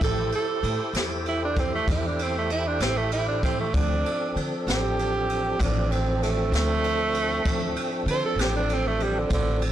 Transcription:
0.01 0.30 A1 medium
0.01 3.70 E4 medium
0.01 3.71 G4 medium
0.01 3.71 A4 medium
0.01 0.33 A4 medium
0.01 3.71 C5 medium
0.01 kick loud
0.01 ride medium
0.32 0.94 A4 medium
0.32 ride medium
0.63 0.78 A2 medium
0.63 ride medium
0.93 1.83 E2 medium
0.93 snare loud
0.93 ride medium
1.26 1.42 E4 medium
1.26 ride medium
1.45 1.61 D4 loud
1.56 1.73 C4 medium
1.56 kick medium
1.56 ride medium
1.75 1.88 A3 medium
1.88 2.77 E2 loud
1.88 kick medium
1.88 ride medium
1.92 2.08 E4 medium
2.07 2.24 D4 medium
2.19 2.35 C4 loud
2.19 ride medium
2.38 2.51 A3 medium
2.50 2.69 E4 loud
2.50 ride medium
2.68 2.84 D4 medium
2.80 3.70 A1 loud
2.80 2.99 C4 loud
2.80 snare loud
2.80 ride medium
2.97 3.12 A3 medium
3.11 3.27 E4 loud
3.11 ride medium
3.28 3.43 D4 medium
3.43 3.58 C4 medium
3.43 kick medium
3.43 ride medium
3.60 3.76 A3 medium
3.74 4.03 D2 loud
3.74 7.42 F3 medium
3.74 7.43 C4 medium
3.74 4.35 D4 loud
3.74 7.43 D4 medium
3.74 7.42 A4 medium
3.74 kick loud
3.74 ride medium
4.06 ride medium
4.36 4.50 D3 medium
4.36 ride medium
4.67 5.56 A1 medium
4.67 5.63 G4 medium
4.67 snare loud
4.67 ride medium
4.99 ride medium
5.29 ride medium
5.59 6.49 A1 loud
5.59 5.93 D4 medium
5.59 kick medium
5.59 ride medium
5.91 6.24 C4 loud
5.91 ride medium
6.23 6.53 A3 medium
6.23 snare soft
6.23 ride medium
6.52 7.41 D2 loud
6.52 7.74 A3 loud
6.52 snare loud
6.52 ride medium
6.84 ride medium
7.14 ride medium
7.45 7.74 D2 medium
7.45 9.71 F3 medium
7.45 9.71 C4 medium
7.45 9.71 D4 medium
7.45 9.71 A4 medium
7.45 kick loud
7.45 ride medium
7.76 ride medium
8.06 8.21 D3 medium
8.06 ride medium
8.11 8.24 C5 loud
8.26 8.42 A4 loud
8.36 9.26 A1 medium
8.36 ride medium
8.41 8.54 G4 medium
8.41 snare loud
8.56 8.75 D4 loud
8.69 ride medium
8.73 8.89 C4 loud
8.87 9.04 A3 medium
9.00 9.20 G3 loud
9.00 ride medium
9.19 9.32 D3 medium
9.30 9.71 A1 loud
9.30 9.63 D3 loud
9.30 kick medium
9.30 ride medium
9.62 ride medium

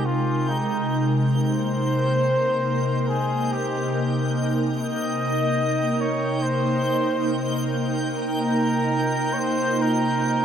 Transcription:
0.00 10.22 C3 medium
0.00 1.35 G#3 medium
0.00 1.34 D#4 medium
0.00 10.44 A#4 medium
0.00 1.35 D#5 medium
0.00 10.44 G5 medium
0.00 10.44 G6 medium
0.05 0.50 F4 medium
0.49 1.13 D#4 medium
1.35 10.44 A#3 medium
1.35 3.09 C5 loud
2.19 10.44 D#4 medium
2.27 10.44 D#5 medium
3.08 3.53 G#4 medium
3.52 4.36 G4 medium
4.78 6.02 D#5 loud
6.01 6.44 C#5 medium
6.42 7.70 C5 loud
8.14 9.34 A#4 medium
8.53 10.44 F4 medium
9.33 9.40 C#5 medium
9.38 9.83 C5 loud
9.82 10.44 A#4 loud

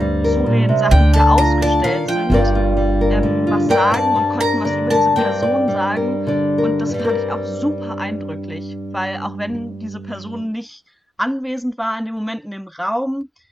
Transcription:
0.00 0.41 D2 medium
0.00 0.45 G2 medium
0.00 0.92 G3 medium
0.00 0.92 C4 medium
0.00 0.92 D5 medium
0.00 0.19 A#5 medium
0.24 0.90 A#4 medium
0.46 0.68 A#2 medium
0.69 0.91 C3 medium
0.91 1.80 D2 medium
0.91 1.84 D3 medium
0.91 1.62 D5 medium
0.91 1.13 G5 loud
1.13 2.28 A4 medium
1.13 1.37 A5 medium
1.38 2.28 F4 medium
1.38 1.61 A#5 loud
1.62 2.34 D5 medium
1.62 1.84 A5 loud
1.84 2.07 D#3 medium
1.84 2.08 F5 medium
2.08 2.31 F3 medium
2.08 3.43 G5 medium
2.30 3.19 G1 medium
2.30 3.68 G2 medium
2.30 2.76 G3 medium
2.30 2.54 F4 medium
2.30 3.00 A#4 medium
2.34 3.69 D5 medium
2.55 3.46 F4 medium
2.77 4.14 G3 medium
3.01 3.67 A#4 soft
3.23 3.69 D3 medium
3.47 3.67 F4 medium
3.69 5.15 G2 medium
3.69 5.15 C4 medium
3.69 4.40 A#4 medium
3.69 3.91 D5 medium
3.69 3.93 G5 medium
3.92 4.65 D5 medium
3.92 4.37 A5 medium
4.16 5.67 G3 medium
4.41 4.90 A#4 soft
4.41 4.90 A#5 loud
4.65 5.15 D3 medium
4.65 5.18 D5 medium
4.90 5.17 A#4 soft
4.90 5.16 A5 medium
5.16 6.88 G2 medium
5.16 6.89 C4 medium
5.16 5.95 A#4 medium
5.16 5.41 D5 medium
5.16 6.22 G5 medium
5.42 6.26 D5 medium
5.68 6.93 G3 medium
5.96 6.56 A#4 soft
6.27 6.89 D3 soft
6.27 6.86 D5 soft
6.58 6.85 A#4 soft
6.89 10.39 G2 soft
6.94 10.44 G3 soft
6.99 10.49 C4 soft
7.05 10.55 A#4 soft
7.09 10.59 D5 soft

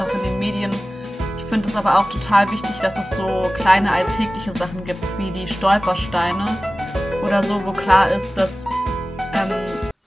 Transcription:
0.00 0.11 E1 medium
0.00 1.19 E3 medium
0.00 0.71 B3 medium
0.00 1.16 E4 medium
0.00 1.16 G#4 medium
0.00 1.17 B4 medium
0.05 2.00 E4 medium
0.05 0.09 A#4 medium
0.05 snare soft
0.09 1.48 B4 loud
0.16 snare soft
0.24 1.07 B1 medium
0.24 1.20 B2 medium
0.24 kick loud
0.24 snare soft
0.40 snare soft
0.55 snare soft
0.72 1.18 B3 medium
0.72 snare loud
0.72 hi-hat pedal medium
1.04 1.18 G#4 medium
1.04 snare soft
1.12 snare soft
1.19 2.03 E1 medium
1.19 3.59 E3 medium
1.19 3.07 E4 medium
1.19 3.07 G#4 medium
1.19 3.08 B4 medium
1.19 kick loud
1.19 snare soft
1.51 snare soft
1.68 2.62 B3 medium
1.68 snare loud
1.68 hi-hat pedal medium
1.99 5.50 E4 medium
1.99 2.31 C#6 loud
1.99 snare soft
2.07 snare soft
2.15 2.98 B1 medium
2.15 3.11 B2 medium
2.15 kick loud
2.15 snare soft
2.31 2.47 B5 medium
2.31 snare soft
2.47 2.63 C#6 medium
2.47 snare soft
2.64 3.09 B3 medium
2.64 2.79 F#5 medium
2.64 snare loud
2.64 hi-hat pedal medium
2.80 2.95 E5 medium
2.95 3.10 G#4 medium
2.95 3.11 F#5 medium
2.95 snare soft
3.11 3.94 A1 medium
3.11 4.07 A2 medium
3.11 4.99 E4 medium
3.11 4.99 A4 medium
3.11 3.27 C#5 medium
3.11 5.00 C#5 medium
3.11 kick loud
3.11 snare soft
3.28 3.43 B4 medium
3.43 3.59 C#5 medium
3.43 snare soft
3.60 4.55 E3 medium
3.60 3.75 A4 medium
3.60 snare loud
3.60 hi-hat pedal medium
3.76 3.91 F#4 medium
3.91 5.01 C#4 medium
3.91 4.06 A4 medium
3.91 snare soft
3.99 4.07 G#4 medium
3.99 snare soft
4.07 4.90 E1 medium
4.07 5.01 A2 medium
4.07 4.38 A4 medium
4.07 kick loud
4.07 snare soft
4.23 snare soft
4.39 snare soft
4.55 5.51 E3 medium
4.55 snare loud
4.55 hi-hat pedal medium
4.87 5.01 A4 medium
4.87 snare soft
4.95 snare soft
5.02 5.86 A1 medium
5.02 5.97 A2 medium
5.02 6.90 E4 medium
5.02 6.90 A4 medium
5.02 6.91 B4 medium
5.02 kick loud
5.02 snare soft
5.35 snare soft
5.51 6.95 E3 medium
5.51 snare loud
5.51 hi-hat pedal medium
5.82 6.93 C#4 medium
5.82 6.14 C#6 loud
5.82 snare soft
5.90 snare soft
5.98 6.82 E1 medium
5.98 6.92 A2 medium
5.98 kick medium
5.98 snare soft
6.15 6.30 B5 medium
6.15 snare soft
6.30 6.46 C#6 medium
6.30 snare soft
6.46 6.78 C#3 medium
6.46 6.62 F#5 medium
6.46 snare loud
6.46 hi-hat pedal medium
6.63 6.78 E5 loud
6.78 6.95 D3 medium
6.78 6.94 F#5 medium
6.78 snare soft
6.87 snare soft
6.94 7.77 E1 medium
6.94 8.86 E3 medium
6.94 7.42 B3 medium
6.94 8.82 E4 medium
6.94 7.74 E4 medium
6.94 8.82 G#4 medium
6.94 8.70 G#4 medium
6.94 8.82 B4 medium
6.94 7.10 C#5 medium
6.94 kick loud
6.94 snare soft
7.12 7.27 B4 medium
7.26 7.42 C#5 medium
7.26 snare soft
7.43 8.38 B3 medium
7.43 7.59 G4 medium
7.43 snare loud
7.43 hi-hat pedal medium
7.59 7.75 F#4 medium
7.74 9.67 E4 medium
7.74 7.90 G4 medium
7.74 snare soft
7.82 snare soft
7.87 8.73 B1 medium
7.87 7.90 A#4 medium
7.87 kick loud
7.87 snare soft
7.91 8.86 B2 medium
7.91 8.21 B4 loud
8.06 snare soft
8.22 snare soft
8.38 8.85 B3 medium
8.38 snare loud
8.38 hi-hat pedal medium
8.66 8.70 A#5 medium
8.70 8.85 G#4 medium
8.70 9.17 B5 loud
8.70 snare soft
8.85 9.69 E1 medium
8.85 9.91 E3 medium
8.85 9.91 E4 medium
8.85 9.91 G#4 medium
8.85 9.91 B4 medium
8.85 kick loud
8.85 snare soft
9.18 9.34 F#5 medium
9.18 snare soft
9.34 9.91 B3 medium
9.34 9.49 E5 loud
9.34 snare loud
9.34 hi-hat pedal medium
9.50 9.91 G#4 medium
9.50 9.91 E5 loud
9.66 9.91 E4 medium
9.66 snare soft
9.75 snare soft
9.82 9.91 B1 medium
9.82 9.91 B2 medium
9.82 kick loud
9.82 snare soft

